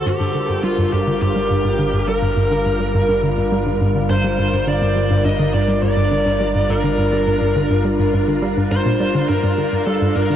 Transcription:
0.06 analog synth bass G1, synth arpeggio sound G2, ambient pad G3 D4 F4 A#4, synth texture F4 F5, lead electric guitar G4
0.20 synth arpeggio sound G2
0.35 synth arpeggio sound D3
0.49 synth arpeggio sound G2
0.64 synth arpeggio sound G3, lead electric guitar F4
0.78 synth arpeggio sound G2
0.93 synth arpeggio sound G2, lead electric guitar G4
1.07 synth arpeggio sound D3
1.22 synth arpeggio sound G2, lead electric guitar G4
1.36 synth arpeggio sound G3
1.50 synth arpeggio sound G2
1.65 synth arpeggio sound G2
1.79 synth arpeggio sound D3
1.93 synth arpeggio sound G2
2.08 synth arpeggio sound G3, lead electric guitar A#4
2.22 synth arpeggio sound G2
2.37 synth arpeggio sound G2
2.51 synth arpeggio sound D3
2.66 synth arpeggio sound G2
2.80 synth arpeggio sound G3
2.94 synth arpeggio sound G2
3.09 synth arpeggio sound G2
3.23 synth arpeggio sound D3
3.38 synth arpeggio sound G2
3.52 synth arpeggio sound G3
3.67 synth arpeggio sound G2
3.81 synth arpeggio sound G2
3.95 synth arpeggio sound D3
4.10 synth arpeggio sound G2, lead electric guitar C5
4.24 synth arpeggio sound G3
4.39 synth arpeggio sound G2
4.53 synth arpeggio sound G2
4.67 synth arpeggio sound D3, lead electric guitar D5, synth texture A#5
4.82 synth arpeggio sound G2
4.96 synth arpeggio sound G3
5.10 synth arpeggio sound G2
5.25 synth arpeggio sound G2, lead electric guitar D#5
5.39 synth arpeggio sound D3
5.54 synth arpeggio sound G2, lead electric guitar D5
5.68 synth arpeggio sound G3
5.83 synth arpeggio sound G2, lead electric guitar D5
5.97 synth arpeggio sound G2
6.11 synth arpeggio sound D3
6.26 synth arpeggio sound G2
6.40 synth arpeggio sound G3
6.55 synth arpeggio sound G2
6.69 synth arpeggio sound G2, lead electric guitar A#4
6.84 synth arpeggio sound D3
6.98 synth arpeggio sound G2
7.13 synth arpeggio sound G3
7.27 synth arpeggio sound G2
7.41 synth arpeggio sound G2
7.56 synth arpeggio sound D3
7.70 synth arpeggio sound G2
7.85 synth arpeggio sound G3
7.99 synth arpeggio sound G2
8.13 synth arpeggio sound G2
8.28 synth arpeggio sound D3
8.42 synth arpeggio sound G3
8.57 synth arpeggio sound G2
8.71 synth arpeggio sound G2, lead electric guitar C5
8.86 synth arpeggio sound A#2
9.00 synth arpeggio sound G3
9.15 synth arpeggio sound D3
9.29 analog synth bass G1, synth arpeggio sound G2, lead electric guitar A#4, ambient pad D5, synth texture F5
9.43 synth arpeggio sound G2
9.58 synth arpeggio sound D3
9.73 synth arpeggio sound G2
9.86 synth arpeggio sound G3, lead electric guitar A4
10.01 synth arpeggio sound G2
10.16 synth arpeggio sound G2, lead electric guitar A#4
10.30 synth arpeggio sound D3

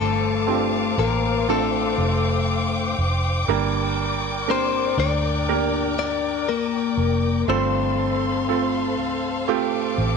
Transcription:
Already playing: fingered electric bass G1, grand piano G2 C4 D4 F4 A4, string section C5 F5 A5 D6
0.00 clean electric guitar A3 A4
0.47 grand piano C4 D4 F4 G4
0.98 fingered electric bass A1, clean electric guitar A#3 A#4
1.48 clean electric guitar A3 A4, grand piano C4 D4 F4 A4, string section G5
1.98 fingered electric bass F1
2.98 fingered electric bass F1
3.48 fingered electric bass G1, grand piano G2 A#3 D4 G4 A#4, string section A#4 D5
4.47 grand piano A#3 D4 G4 A#4, clean electric guitar C4 C5
4.97 fingered electric bass D2, clean electric guitar D4 D5
5.48 grand piano A#3 D4 G4 A#4
5.99 clean electric guitar D4 D5
6.49 clean electric guitar A#3 A#4
6.97 fingered electric bass F1
7.48 fingered electric bass G1, grand piano G2 A3 C4 F4 A4, clean electric guitar C4 C5, string section A4 C5 F5 C6
8.48 grand piano A3 C4 F4 A4
8.98 fingered electric bass C2
9.48 grand piano A3 C4 F4 G4, string section D6
9.98 fingered electric bass A1

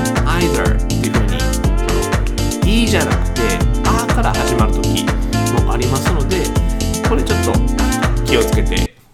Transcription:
Already playing: clean electric guitar F3 C4 D4 A4, tine electric piano A#3 C4 D4 F4 A4, horn section C4
0.05 analog synth bass A#2, closed hi-hat, cabasa
0.16 analog synth bass A#2, kick, clap, closed hi-hat, cabasa
0.30 closed hi-hat, cabasa
0.40 analog synth bass A1, clean electric guitar F3 C4 D4 A4, tine electric piano A3 C4 D4 F4 A4, open hi-hat
0.54 clean electric guitar C4 D4 A4, finger snap, closed hi-hat, cabasa
0.65 analog synth bass A2, clean electric guitar F3 C4 D4 A4, kick, closed hi-hat, cabasa
0.79 cabasa
0.90 analog synth bass A1, open hi-hat
1.03 analog synth bass A2, clean electric guitar C4 D4 A4, finger snap, closed hi-hat, cabasa
1.14 analog synth bass A2, clean electric guitar F3 C4 D4 A4, kick, clap, closed hi-hat, cabasa
1.28 horn section C4, closed hi-hat, cabasa
1.39 analog synth bass A1, clean electric guitar F3 C4 D4 A4, open hi-hat
1.53 closed hi-hat, cabasa
1.63 analog synth bass G2, tine electric piano A#3 D4 F4 G4 A4, clean electric guitar D4 A4, horn section F4, kick, closed hi-hat, cabasa
1.77 clean electric guitar A#3 D4 A4, cabasa
1.88 analog synth bass G1, clean electric guitar F3 A#3 D4 A4, finger snap, clap, open hi-hat
2.02 analog synth bass G2, clean electric guitar A#3 D4 A4, closed hi-hat, cabasa
2.13 analog synth bass G2, kick, clap, closed hi-hat, cabasa
2.27 finger snap, closed hi-hat, cabasa
2.38 analog synth bass G1, clean electric guitar F3 A#3 D4 A4, open hi-hat
2.51 clean electric guitar A#3 D4 A4, closed hi-hat, cabasa
2.62 analog synth bass F2, clean electric guitar F3 C4 E4 A4, tine electric piano F3 A3 C4 E4 A4, kick, closed hi-hat, cabasa
2.76 cabasa
2.87 analog synth bass F1, open hi-hat
3.00 analog synth bass F2, clean electric guitar C4 E4 A4, closed hi-hat, cabasa
3.11 analog synth bass F2, clean electric guitar F3 C4 A4, kick, clap, closed hi-hat, cabasa
3.25 cabasa
3.36 analog synth bass F1, clean electric guitar F3 C4 E4 A4, horn section F4, open hi-hat
3.50 closed hi-hat, cabasa
3.60 analog synth bass A#2, clean electric guitar F3 C4 D4 A4, tine electric piano A#3 C4 D4 F4 A4, kick, closed hi-hat, cabasa
3.74 clean electric guitar C4 D4 A4, cabasa
3.85 analog synth bass A#1, clean electric guitar F3 C4 D4 A4, clap, open hi-hat
3.99 closed hi-hat, cabasa
4.10 analog synth bass A#2, kick, clap, closed hi-hat, cabasa
4.23 closed hi-hat, cabasa
4.34 analog synth bass A1, clean electric guitar F3 C4 D4 A4, tine electric piano A3 C4 D4 F4 A4, horn section F4, open hi-hat
4.47 clean electric guitar C4 D4 A4, finger snap, closed hi-hat, cabasa
4.59 analog synth bass A2, clean electric guitar F3 C4 D4 A4, kick, closed hi-hat, cabasa
4.73 cabasa
4.83 analog synth bass A1, open hi-hat
4.97 analog synth bass A2, clean electric guitar C4 D4 A4, closed hi-hat, cabasa
5.08 analog synth bass A2, clean electric guitar D4 A4, kick, clap, closed hi-hat, cabasa
5.22 cabasa
5.32 analog synth bass A1, clean electric guitar F3 C4 D4 A4, horn section F4, open hi-hat
5.46 closed hi-hat, cabasa
5.56 analog synth bass G2, clean electric guitar F3 A#3 D4 A4, tine electric piano A#3 D4 F4 G4 A4, kick, closed hi-hat, cabasa
5.70 clean electric guitar A#3 D4 A4, cabasa
5.82 analog synth bass G1, clean electric guitar F3 A#3 D4 A4, open hi-hat
5.95 analog synth bass G2, closed hi-hat, cabasa
6.06 analog synth bass G2, kick, clap, closed hi-hat, cabasa
6.20 closed hi-hat, cabasa
6.31 analog synth bass G1, clean electric guitar F3 A#3 D4 A4, open hi-hat
6.44 clean electric guitar A#3 D4 A4, closed hi-hat, cabasa
6.55 analog synth bass F2, clean electric guitar E3 C4 E4 A4, tine electric piano A3 C4 E4 A4, kick, closed hi-hat, cabasa
6.69 cabasa
6.80 analog synth bass F1, open hi-hat
6.93 analog synth bass F2, clean electric guitar C4 E4 A4, closed hi-hat, cabasa
7.05 analog synth bass F2, clean electric guitar E3 E4 A4, kick, clap, closed hi-hat, cabasa
7.19 cabasa
7.29 analog synth bass F1, clean electric guitar E3 C4 E4 A4, horn section F4, open hi-hat
7.42 clean electric guitar C4 E4 A4, closed hi-hat, cabasa
7.54 analog synth bass A#2, clean electric guitar F3 C4 D4 A4, tine electric piano A#3 C4 D4 F4 A4, kick, closed hi-hat, cabasa
7.67 clean electric guitar C4 D4 A4, cabasa
7.78 analog synth bass A#1, clean electric guitar F3 C4 D4 A4, horn section C4, clap, open hi-hat
7.92 analog synth bass A#2, clean electric guitar C4 D4 A4, closed hi-hat, cabasa
8.03 analog synth bass A#2, kick, clap, closed hi-hat, cabasa
8.17 closed hi-hat, cabasa
8.27 analog synth bass A1, clean electric guitar F3 C4 D4 A4, tine electric piano A3 C4 D4 F4 A4, open hi-hat
8.41 clean electric guitar C4 D4 A4, finger snap, closed hi-hat, cabasa
8.52 analog synth bass A2, clean electric guitar F3 C4 D4 A4, kick, closed hi-hat, cabasa
8.66 cabasa
8.77 analog synth bass A1, open hi-hat

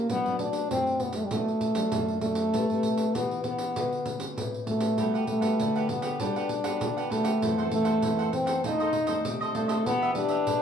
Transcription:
0.10 nylon-string guitar B2 F#3 A3 D4, french horn B3, pandeiro
0.26 nylon-string guitar F#3 A3 D4, pandeiro
0.39 french horn D4, pandeiro
0.53 pandeiro
0.71 nylon-string guitar F#2 F#3 A3 D4, french horn C4, pandeiro
0.87 pandeiro
1.00 french horn B3, pandeiro
1.13 french horn A3, pandeiro
1.24 french horn G3
1.31 nylon-string guitar B2 F#3 A3 D4, french horn A3, pandeiro
1.48 pandeiro
1.61 pandeiro
1.75 nylon-string guitar F#3 A3 D4, pandeiro
1.92 nylon-string guitar F#2, pandeiro
2.08 pandeiro
2.21 nylon-string guitar F#3 A3 D4, french horn A3, pandeiro
2.35 pandeiro
2.53 nylon-string guitar A3 C4 G4 B4, pandeiro
2.69 nylon-string guitar C4 G4 B4, pandeiro
2.83 pandeiro
2.98 pandeiro
3.14 nylon-string guitar E3 G4 B4, french horn B3, pandeiro
3.31 pandeiro
3.44 french horn B3, pandeiro
3.59 pandeiro
3.76 nylon-string guitar D3 F#4 B4, pandeiro
3.92 pandeiro
4.06 pandeiro
4.18 nylon-string guitar C4 F#4 B4, pandeiro
4.36 nylon-string guitar A2, pandeiro
4.54 pandeiro
4.66 french horn A3, nylon-string guitar C4 F#4 B4, pandeiro
4.80 pandeiro
4.97 nylon-string guitar G3 B3 F#4 A4, cavaquinho D4 G4 B4 F#5, pandeiro
5.14 cavaquinho G4 B4 F#5, pandeiro
5.27 french horn A3, pandeiro
5.41 nylon-string guitar B3 F#4 A4, cavaquinho G4 B4 F#5, pandeiro
5.59 nylon-string guitar D3, cavaquinho D4 G4 B4 F#5, pandeiro
5.76 cavaquinho G4 B4 F#5, pandeiro
5.89 nylon-string guitar B3 F#4 A4, french horn B3, muted cavaquinho stroke, pandeiro
6.02 cavaquinho G4 B4 F#5, pandeiro
6.20 nylon-string guitar G3 B3 F#4 A4, cavaquinho D4 G4 B4 F#5, french horn D4, pandeiro
6.36 cavaquinho G4 B4 F#5, pandeiro
6.49 muted cavaquinho stroke, pandeiro
6.64 nylon-string guitar B3 F#4 A4, cavaquinho G4 B4 F#5, pandeiro
6.81 nylon-string guitar D3, pandeiro
6.97 cavaquinho G4 B4 F#5, pandeiro
7.10 french horn A3, nylon-string guitar B3 F#4 A4, cavaquinho D4 G4 B4 F#5, pandeiro
7.24 cavaquinho G4 B4 F#5, pandeiro
7.42 nylon-string guitar F#2 E3 A3 C4, cavaquinho E4 A4 C5 F#5, pandeiro
7.58 nylon-string guitar E3 A3 C4, cavaquinho A4 C5 F#5, pandeiro
7.71 french horn A3, pandeiro
7.84 cavaquinho A4 C5 F#5, pandeiro
8.02 nylon-string guitar F#2 E3 A3 C4, cavaquinho E4 A4 C5 F#5, pandeiro
8.19 cavaquinho A4 C5 F#5, pandeiro
8.32 french horn C4, muted cavaquinho stroke, pandeiro
8.46 cavaquinho A4 C5 F#5, pandeiro
8.64 nylon-string guitar F2 D#3 A3 D4, french horn D#4, cavaquinho F4 A4 C5 D#5, pandeiro
8.80 cavaquinho A4 C5 D#5, pandeiro
8.93 muted cavaquinho stroke, pandeiro
9.07 nylon-string guitar D#3 A3 D4, cavaquinho A4 C5 D#5, pandeiro
9.25 nylon-string guitar C3, pandeiro
9.41 cavaquinho A4 C5 D#5, pandeiro
9.54 nylon-string guitar D#3 A3 D4, french horn A3, cavaquinho F4 A4 C5 D#5, pandeiro
9.68 cavaquinho A4 C5 D#5, pandeiro
9.86 nylon-string guitar E3 B3 D4 G4, french horn B3, cavaquinho D4 G4 B4 E5, pandeiro
10.02 cavaquinho G4 B4 E5, pandeiro
10.15 nylon-string guitar B3 D4 G4, french horn D4, pandeiro
10.29 cavaquinho G4 B4 E5, pandeiro
10.47 nylon-string guitar B2, cavaquinho D4 G4 B4 E5, pandeiro

